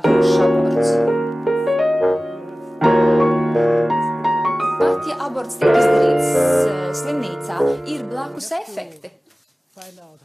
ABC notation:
X:1
M:4/4
L:1/16
Q:"Swing 16ths" 1/4=86
K:Bbm
V:1 name="Upright piano"
B2 d2 z2 B z B d e3 z3 | b2 d'2 z2 b z b d' e'3 z3 | z16 |]
V:2 name="Grand piano"
[E,B,DFG]16 | [E,B,FGd]16 | [=D,=DFB_f=f]16 |]
V:3 name="Bassoon" clef=bass
E,,3 z B,,2 z4 z G,, z4 | E,,3 z B,,2 z4 z G,, z4 | =D,,3 z F,,2 z4 z _D,, z4 |]